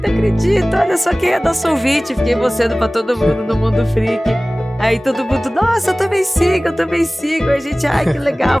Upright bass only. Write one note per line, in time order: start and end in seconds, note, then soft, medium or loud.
0.07 0.75 A1 loud
1.12 1.22 E2 medium
1.44 1.91 E2 medium
2.17 2.85 D2 loud
3.21 3.31 A1 medium
3.53 4.00 A1 medium
4.26 4.94 B1 loud
5.31 5.41 F#2 medium
5.62 6.09 F#2 medium
6.36 7.04 E2 loud
7.40 7.50 B1 medium
7.72 8.19 B1 medium
8.45 8.58 F#2 loud